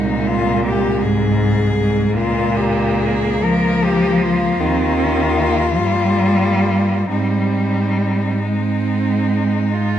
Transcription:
0.00 2.11 C2 medium
0.00 1.04 A#2 medium
0.00 2.12 G#3 medium
0.00 0.28 D#4 medium
0.27 0.65 F4 medium
0.65 1.04 G4 medium
1.03 1.77 G#2 medium
1.03 2.16 G#4 medium
1.78 2.18 G#2 medium
2.16 4.56 C#2 medium
2.16 3.42 A#2 loud
2.16 4.62 A#3 medium
2.16 2.58 F4 medium
2.57 3.02 G4 medium
3.01 3.46 G#4 medium
3.43 4.61 F3 loud
3.43 3.85 A#4 medium
3.84 4.23 G4 medium
4.21 7.10 F4 medium
4.59 5.80 D#2 medium
4.59 5.81 D#3 medium
4.59 5.00 C4 medium
4.99 5.38 C#4 medium
5.39 5.78 A#3 medium
5.79 7.10 G2 medium
5.79 7.11 G3 medium
5.79 7.09 A#3 medium
7.11 9.98 G#2 medium
7.11 8.45 G3 medium
7.11 8.32 C4 soft
7.11 9.98 D#4 medium
8.43 9.98 G#3 medium
8.43 9.73 C4 medium
9.76 9.98 F4 medium

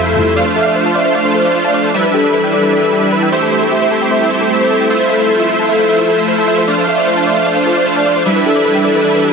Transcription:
0.00 0.16 F2 medium
0.00 1.91 F3 medium
0.00 0.16 G3 medium
0.00 0.16 A3 medium
0.00 0.34 A3 medium
0.00 0.17 C4 medium
0.00 0.34 E4 medium
0.00 0.34 F4 medium
0.00 0.33 A4 medium
0.00 0.34 C5 medium
0.00 0.34 E5 medium
0.00 0.38 E5 medium
0.07 0.36 A4 medium
0.16 0.26 F2 medium
0.16 0.26 G3 medium
0.16 0.26 A3 medium
0.16 0.27 C4 medium
0.16 0.27 E4 medium
0.36 1.92 A3 medium
0.36 3.29 D4 medium
0.36 1.92 D4 medium
0.36 1.92 F4 medium
0.36 1.92 C5 medium
0.36 0.41 D5 medium
0.36 1.92 F5 medium
0.46 0.54 C5 medium
0.56 0.59 A4 medium
0.56 0.68 E5 medium
0.66 0.71 D5 medium
0.76 0.79 C5 medium
0.86 0.89 A5 medium
0.95 1.00 D5 loud
0.95 1.08 E5 medium
1.05 1.10 C5 medium
1.15 1.20 D5 medium
1.25 1.32 C5 medium
1.35 1.38 A4 medium
1.35 1.47 C5 medium
1.45 1.50 D5 medium
1.54 1.58 C5 medium
1.65 1.77 D5 medium
1.65 1.68 A5 medium
1.74 1.79 D5 loud
1.84 1.89 C5 medium
1.94 3.31 E3 medium
1.94 3.30 G3 medium
1.94 3.30 D4 medium
1.94 3.30 E4 medium
1.94 3.31 G4 medium
1.94 3.30 B4 medium
1.94 1.99 D5 medium
1.94 3.30 E5 medium
2.04 2.11 B4 medium
2.13 2.17 G4 medium
2.13 2.20 A4 medium
2.24 2.30 A4 medium
2.24 2.29 D5 medium
2.34 2.37 B4 medium
2.44 2.47 G5 medium
2.53 2.93 A4 medium
2.53 2.58 D5 loud
2.63 2.68 B4 medium
2.73 2.78 D5 medium
2.83 2.90 B4 medium
2.93 2.96 G4 medium
3.03 3.08 D5 medium
3.12 3.15 B4 medium
3.23 3.26 G5 medium
3.32 4.89 G3 medium
3.32 4.88 A3 medium
3.32 4.89 C4 medium
3.32 4.88 E4 medium
3.32 4.88 G4 medium
3.32 6.64 A4 medium
3.32 3.37 C5 loud
3.32 4.88 C5 medium
3.32 4.88 E5 medium
3.42 3.47 A4 medium
3.52 3.57 C5 medium
3.62 3.69 A4 medium
3.72 3.75 G4 medium
3.72 3.84 E5 medium
3.82 3.87 C5 medium
3.91 3.94 A4 medium
4.02 4.04 G5 medium
4.11 4.16 C5 loud
4.11 4.24 E5 medium
4.21 4.26 A4 medium
4.31 4.36 C5 medium
4.41 4.48 A4 medium
4.51 4.54 G4 medium
4.51 4.63 C5 medium
4.61 4.66 C5 medium
4.70 4.73 A4 medium
4.70 4.77 A4 medium
4.81 4.87 A4 medium
4.81 4.83 G5 medium
4.90 8.22 F3 medium
4.90 6.66 A3 medium
4.90 6.66 E4 medium
4.90 6.66 F4 medium
4.90 4.97 C5 medium
4.90 6.66 C5 medium
4.90 4.95 E5 loud
4.90 6.66 E5 medium
5.00 5.05 C5 medium
5.00 5.07 C5 medium
5.10 5.40 A4 medium
5.10 5.15 E5 medium
5.20 5.27 C5 medium
5.30 5.33 A4 medium
5.40 5.44 E5 medium
5.49 5.52 C5 medium
5.59 5.62 A5 medium
5.69 5.87 A4 medium
5.69 5.74 E5 loud
5.79 5.84 C5 medium
5.89 5.95 A4 medium
5.89 5.94 E5 medium
5.99 6.05 A4 medium
5.99 6.06 C5 medium
6.08 6.12 A4 medium
6.19 6.23 E5 medium
6.28 6.31 C5 medium
6.38 6.68 A4 medium
6.38 6.41 A5 medium
6.48 6.53 E5 loud
6.58 6.63 C5 medium
6.68 8.23 A3 medium
6.68 8.23 D4 medium
6.68 8.24 D4 medium
6.68 8.23 F4 medium
6.68 8.23 C5 medium
6.68 8.24 C5 medium
6.68 6.73 D5 medium
6.68 8.23 F5 medium
6.78 6.85 C5 medium
6.87 6.91 A4 medium
6.87 7.00 E5 medium
6.98 7.02 D5 medium
7.07 7.10 C5 medium
7.17 7.20 A5 medium
7.27 7.32 D5 loud
7.27 7.39 E5 medium
7.37 7.42 C5 medium
7.47 7.52 D5 medium
7.57 7.64 C5 medium
7.66 7.69 A4 medium
7.66 7.79 C5 medium
7.77 7.81 D5 medium
7.86 7.89 C5 medium
7.96 8.08 D5 medium
7.96 7.99 A5 medium
8.06 8.11 D5 loud
8.16 8.21 C5 medium
8.26 9.33 E3 medium
8.26 9.33 G3 medium
8.26 9.33 D4 medium
8.26 9.33 E4 medium
8.26 9.33 G4 medium
8.26 9.33 B4 medium
8.26 8.31 D5 medium
8.26 9.33 E5 medium
8.36 8.43 B4 medium
8.45 8.49 G4 medium
8.45 8.52 A4 medium
8.56 8.62 A4 medium
8.56 8.60 D5 medium
8.65 8.68 B4 medium
8.75 8.78 G5 medium
8.85 9.24 A4 medium
8.85 8.90 D5 loud
8.95 9.00 B4 medium
9.05 9.10 D5 medium
9.15 9.22 B4 medium
9.24 9.27 G4 medium

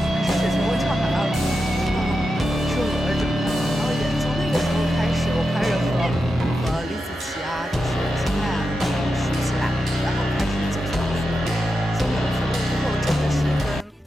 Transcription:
0.00 0.76 B1 loud
0.00 0.77 F#2 loud
0.00 0.77 B2 loud
0.00 1.37 E5 loud
0.25 1.15 F#1 loud
0.25 2.36 B1 medium
0.25 2.36 F#2 medium
0.25 2.37 B2 medium
0.25 open hi-hat medium
0.29 snare loud
0.79 1.31 B1 medium
0.79 1.30 F#2 medium
0.79 1.29 B2 medium
1.32 2.22 E1 medium
1.32 2.36 B1 medium
1.32 2.37 F#2 medium
1.32 2.37 B2 medium
1.32 2.35 F#5 loud
1.32 open hi-hat medium
1.87 kick medium
2.38 3.29 D1 loud
2.38 4.49 D2 loud
2.38 4.49 A2 loud
2.38 4.50 D3 loud
2.38 2.92 D5 loud
2.38 kick loud
2.38 open hi-hat medium
2.94 6.09 D5 medium
3.20 kick medium
3.46 3.90 A1 medium
3.46 open hi-hat medium
3.99 4.44 F#1 medium
4.53 5.42 E1 loud
4.53 6.63 E2 medium
4.53 6.64 B2 loud
4.53 6.64 E3 loud
4.53 snare loud
4.53 open hi-hat medium
5.61 6.49 A#1 medium
5.61 snare medium
5.86 high tom medium
6.13 mid tom loud
6.40 floor tom loud
6.67 kick loud
6.67 ride loud
7.20 ride medium
7.73 8.23 B0 loud
7.73 8.25 B1 loud
7.73 kick loud
7.73 ride loud
8.27 8.76 G1 medium
8.27 8.78 G2 loud
8.27 kick loud
8.27 ride medium
8.80 10.35 B0 loud
8.80 10.38 B1 loud
8.80 snare loud
8.80 ride medium
9.33 ride medium
9.87 ride loud
10.40 10.89 G1 medium
10.40 10.91 G2 loud
10.40 kick loud
10.40 ride medium
10.93 11.42 E1 loud
10.93 11.44 E2 loud
10.93 kick loud
10.93 ride loud
11.46 11.96 A1 loud
11.46 11.98 A2 loud
11.46 ride medium
12.00 13.03 B0 loud
12.00 13.05 B1 loud
12.00 kick loud
12.00 ride loud
12.54 ride medium
13.06 13.56 D1 loud
13.06 13.58 D2 medium
13.06 snare loud
13.06 ride loud
13.60 13.80 C1 medium
13.60 13.80 C2 loud
13.60 kick loud
13.60 ride medium

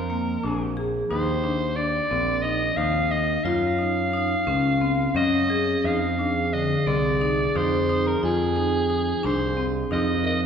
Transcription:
0.00 0.36 F2 medium
0.00 0.74 A#4 medium
0.10 0.34 A#3 medium
0.44 1.03 A#1 medium
0.44 0.67 D4 medium
0.77 1.01 G#4 medium
1.10 1.99 D#2 medium
1.10 1.34 D#4 medium
1.10 1.78 C5 medium
1.44 1.67 D4 medium
1.76 2.01 D4 medium
1.76 2.44 D5 medium
2.11 2.70 A#1 medium
2.11 2.35 C4 medium
2.42 2.68 D#4 medium
2.42 2.78 D#5 medium
2.77 3.37 D#2 medium
2.77 3.02 D#4 medium
2.77 3.12 F5 medium
3.11 3.35 D#4 medium
3.11 3.45 D#5 medium
3.44 4.34 F#2 medium
3.44 3.69 F4 medium
3.44 5.15 F5 medium
3.79 4.03 D#4 medium
4.13 4.37 D#4 medium
4.47 5.07 C#2 medium
4.47 4.71 C#4 medium
4.81 5.06 C4 medium
5.15 5.75 F#2 medium
5.15 5.40 C#4 medium
5.15 5.87 D#5 loud
5.50 5.74 G#4 medium
5.84 6.75 F2 medium
5.84 6.08 D#4 medium
5.84 10.28 G#4 medium
5.84 6.55 F5 medium
6.19 6.43 D4 medium
6.53 6.77 D3 medium
6.53 6.89 D#5 medium
6.87 7.47 C2 medium
6.87 7.11 C4 medium
6.87 7.58 D5 medium
7.21 7.45 D#4 medium
7.55 8.15 F2 medium
7.55 7.79 D#4 medium
7.55 8.09 C5 medium
7.89 8.13 D#4 medium
8.07 8.23 A#4 medium
8.23 9.12 F2 medium
8.23 8.47 F4 medium
8.23 9.27 G#4 medium
8.56 8.80 D#4 medium
8.90 9.14 D#4 medium
9.23 9.83 C2 medium
9.23 9.47 D4 medium
9.23 9.65 C5 medium
9.57 9.81 C4 medium
9.91 10.45 F2 medium
9.91 10.15 D#4 medium
9.91 10.23 D#5 medium
10.24 10.45 A#4 medium
10.24 10.41 D#5 medium

